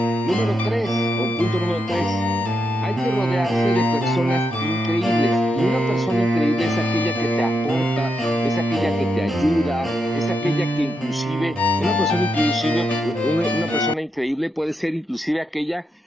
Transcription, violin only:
0.00 0.32 A#5 medium
0.32 0.40 C6 medium
0.59 0.67 D6 medium
0.86 1.42 D6 medium
1.40 1.95 C6 medium
1.93 2.18 A#5 medium
2.19 2.47 A#5 medium
2.45 2.97 A5 medium
2.99 3.49 G5 medium
3.50 3.77 G5 medium
3.75 4.01 A#5 medium
4.02 4.10 A5 medium
4.28 4.53 G5 medium
4.54 5.04 D6 medium
5.05 5.33 D5 medium
5.32 6.12 A#4 medium
6.10 7.70 D5 medium
7.69 7.98 F5 medium
7.96 8.25 D#5 medium
8.23 8.78 D5 medium
8.76 9.32 A#4 medium
9.32 9.90 C5 medium
9.88 11.36 D5 medium
11.57 11.81 A#5 medium
11.83 12.11 A5 medium
12.10 12.35 G5 medium
12.36 12.62 F5 medium
12.63 12.89 D#5 medium
12.89 12.97 D5 medium
13.16 13.42 C5 medium
13.43 13.69 D5 medium
13.70 13.94 F#5 medium

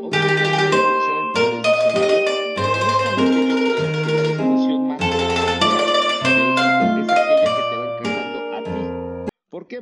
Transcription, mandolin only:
0.13 0.20 G4 medium
0.22 0.27 G4 medium
0.28 0.35 G4 medium
0.37 0.43 G4 medium
0.45 0.51 G4 medium
0.53 0.57 G4 soft
0.58 0.65 G4 medium
0.72 1.30 C5 medium
1.36 1.44 A#4 medium
1.64 1.72 D#5 medium
1.73 1.79 D#5 medium
1.81 1.87 D#5 medium
1.89 1.95 D#5 medium
1.96 2.01 D#5 medium
2.02 2.08 D#5 medium
2.09 2.18 D#5 medium
2.26 2.54 D5 medium
2.57 2.63 C5 medium
2.64 2.73 C5 medium
2.74 2.80 C5 medium
2.81 2.88 C5 medium
2.89 2.96 C5 medium
2.99 3.05 C5 medium
3.06 3.12 C5 medium
3.18 3.25 A#4 medium
3.26 3.31 A#4 soft
3.32 3.41 A#4 soft
3.42 3.49 A#4 soft
3.50 3.56 A#4 soft
3.57 3.64 A#4 soft
3.65 3.69 A#4 soft
3.70 3.76 A#4 soft
3.77 3.83 A#4 soft
3.84 3.93 A#4 soft
3.94 4.02 A#4 soft
4.03 4.07 A#4 soft
4.08 4.16 A#4 soft
4.18 4.23 A#4 soft
4.24 4.31 A#4 soft
5.01 5.08 A4 medium
5.12 5.17 A4 soft
5.19 5.25 A4 medium
5.30 5.35 A4 medium
5.36 5.40 A4 medium
5.42 5.46 A4 medium
5.48 5.54 A4 medium
5.61 5.69 D5 medium
5.71 5.78 D5 medium
5.79 5.86 D5 medium
5.88 5.93 D5 medium
5.94 6.00 D5 medium
6.02 6.08 D5 medium
6.09 6.15 D5 medium
6.25 6.54 C5 medium
6.57 7.06 F5 medium
7.09 7.16 F5 medium
7.16 7.36 D#5 medium
7.37 7.44 D#5 medium
7.46 8.02 D5 medium
8.05 9.23 A#4 medium

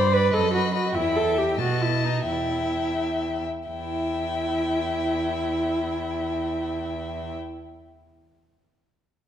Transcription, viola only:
0.00 0.15 C5 medium
0.13 0.35 B4 medium
0.34 0.53 A4 medium
0.53 0.74 F#4 medium
0.74 0.96 F#4 medium
0.95 1.18 E4 medium
1.16 1.39 A4 medium
1.38 1.59 G4 medium
1.61 1.83 F#4 medium
1.82 2.06 E4 medium
2.04 2.26 D#4 medium
2.27 3.42 E4 medium
3.69 7.34 E4 medium

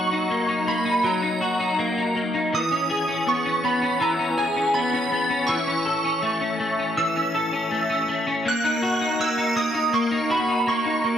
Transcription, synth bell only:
0.00 0.72 C#6 medium
0.68 1.06 B5 medium
1.06 2.13 A#5 medium
2.55 3.30 D#6 loud
3.28 3.66 C#6 medium
3.65 4.03 B5 medium
4.02 4.40 A#5 medium
4.38 4.76 G#5 medium
4.74 5.51 B5 medium
5.47 6.92 C#6 medium
6.97 8.05 E6 medium
8.48 9.23 F#6 loud
9.21 9.59 E6 medium
9.57 9.95 D#6 medium
9.94 10.32 C#6 medium
10.31 10.69 B5 medium
10.68 11.17 C#6 medium

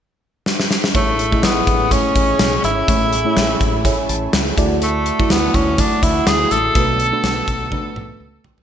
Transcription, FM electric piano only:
0.94 1.63 A2 medium
0.94 1.17 A3 medium
0.94 1.18 E4 medium
0.94 1.18 G#4 medium
0.94 1.18 C#5 medium
1.31 1.69 A3 medium
1.31 1.69 E4 medium
1.31 1.69 G#4 medium
1.31 1.37 D#5 medium
1.38 1.73 E5 medium
1.91 2.53 A3 medium
1.91 2.54 E4 medium
1.91 2.54 G#4 medium
1.91 2.54 C#5 medium
2.88 3.57 A2 medium
2.88 3.11 A3 medium
2.88 3.11 E4 medium
2.88 3.11 G#4 medium
2.88 3.12 C#5 medium
3.25 3.63 A3 medium
3.25 3.63 E4 medium
3.25 3.63 G#4 medium
3.25 3.63 C#5 medium
3.61 3.83 E5 medium
3.84 4.47 A3 medium
3.84 4.47 E4 medium
3.84 4.47 G#4 medium
3.84 4.48 C#5 medium
3.84 4.07 G#5 medium
4.09 4.32 A5 medium
4.33 4.56 B5 medium
4.57 5.26 D3 medium
4.57 5.06 A3 medium
4.57 5.06 E4 medium
4.57 5.06 F#4 medium
4.57 5.06 D5 medium
4.57 4.80 A5 medium
5.19 5.56 A3 medium
5.19 5.56 E4 medium
5.19 5.57 F#4 medium
5.19 5.57 D5 medium
5.78 6.40 A3 medium
5.78 6.41 E4 medium
5.78 6.41 F#4 medium
5.78 6.41 D5 medium
6.75 7.44 B2 medium
6.75 6.98 A3 medium
6.75 6.98 D4 medium
6.75 6.98 F#4 medium
6.75 6.99 B4 medium
7.12 7.50 A3 medium
7.12 7.50 D4 medium
7.12 7.50 F#4 medium
7.12 7.50 B4 medium
7.72 8.34 A3 medium
7.72 8.34 D4 medium
7.72 8.35 F#4 medium
7.72 8.35 B4 medium

